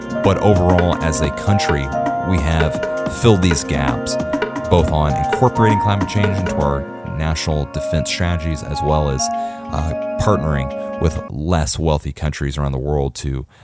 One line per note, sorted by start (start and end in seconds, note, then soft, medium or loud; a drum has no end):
0.00 6.66 C4 medium
0.00 6.71 F4 medium
0.00 6.66 A#4 medium
0.00 6.66 D#5 medium
0.00 6.71 F5 medium
0.00 shaker soft
0.07 0.23 G1 medium
0.07 1.10 C3 medium
0.07 1.12 A#3 medium
0.07 cabasa medium
0.15 1.14 D#5 medium
0.24 cross-stick medium
0.24 shaker medium
0.48 0.53 D#5 medium
0.56 0.69 D#2 medium
0.56 0.65 D#5 medium
0.56 kick loud
0.56 cabasa medium
0.56 shaker soft
0.69 cross-stick medium
0.69 shaker medium
0.78 cross-stick loud
0.92 cross-stick soft
0.92 shaker soft
1.01 cabasa medium
1.12 1.89 C3 medium
1.12 1.90 A#3 medium
1.12 shaker medium
1.20 1.93 D#5 medium
1.24 kick loud
1.47 1.71 G5 medium
1.47 cabasa medium
1.60 cabasa soft
1.60 shaker medium
1.69 cross-stick loud
1.83 shaker soft
1.91 2.05 G1 medium
1.91 2.03 C3 medium
1.91 2.04 A#3 medium
1.91 2.17 F5 medium
1.91 cabasa medium
1.95 2.05 D#5 medium
2.06 cross-stick medium
2.06 shaker medium
2.38 2.51 A#1 loud
2.38 kick loud
2.38 cabasa medium
2.38 shaker soft
2.51 3.05 G1 medium
2.51 shaker medium
2.60 3.07 D#5 medium
2.60 cross-stick loud
2.74 kick loud
2.74 shaker soft
2.83 cross-stick medium
2.83 cabasa medium
2.97 shaker medium
3.06 3.73 C2 loud
3.06 kick loud
3.28 cabasa medium
3.42 kick loud
3.42 shaker medium
3.51 cross-stick medium
3.65 shaker soft
3.70 4.74 C3 medium
3.70 cabasa medium
3.74 3.87 G1 medium
3.74 4.76 A#3 medium
3.74 4.78 D#5 loud
3.88 cross-stick medium
3.88 shaker medium
4.11 4.17 D#5 medium
4.20 4.33 D#2 medium
4.20 4.29 D#5 medium
4.20 kick loud
4.20 cabasa medium
4.20 shaker soft
4.33 cross-stick medium
4.33 shaker medium
4.42 cross-stick loud
4.56 cross-stick medium
4.56 shaker soft
4.65 cabasa medium
4.75 5.52 C3 medium
4.75 shaker medium
4.79 5.54 A#3 medium
4.79 5.56 D#5 medium
4.88 kick loud
5.10 5.34 G5 medium
5.10 cabasa medium
5.24 cabasa soft
5.24 shaker medium
5.33 cross-stick loud
5.47 shaker soft
5.54 5.69 G1 medium
5.54 5.66 C3 medium
5.54 5.67 A#3 medium
5.54 5.68 D#5 medium
5.54 5.65 A#5 loud
5.54 cabasa medium
5.70 5.76 A#5 medium
5.70 cross-stick medium
5.70 shaker medium
6.01 6.69 G1 medium
6.01 kick loud
6.01 cross-stick medium
6.01 cabasa medium
6.01 shaker soft
6.13 6.44 C3 medium
6.13 6.45 A#3 medium
6.13 shaker medium
6.17 6.46 D#5 loud
6.24 cross-stick loud
6.38 kick loud
6.38 shaker soft
6.45 6.64 A#2 loud
6.45 6.68 G#3 loud
6.45 6.73 C#5 loud
6.45 cross-stick medium
6.45 cabasa medium
6.60 shaker medium
6.66 10.28 A#2 medium
6.66 10.31 G#3 medium
6.66 11.28 C#4 medium
6.66 11.28 C#5 medium
6.70 11.28 A#3 medium
6.70 11.28 G#4 medium
6.70 11.28 C#5 medium
6.74 10.33 C#5 medium
7.06 shaker medium
7.29 shaker soft
7.51 shaker medium
7.74 7.80 D#5 medium
7.83 7.92 D#5 medium
7.97 shaker medium
8.20 shaker soft
8.42 shaker soft
8.74 8.98 G#5 medium
8.88 shaker medium
9.11 shaker soft
9.19 9.44 F5 medium
9.33 shaker medium
9.65 shaker soft
9.79 shaker medium
9.88 10.34 D#5 medium
10.02 shaker soft
10.24 shaker medium
10.30 11.28 A#2 medium
10.30 11.28 G#3 medium
10.37 11.28 C#5 medium
10.70 shaker medium
10.93 shaker soft
11.15 shaker medium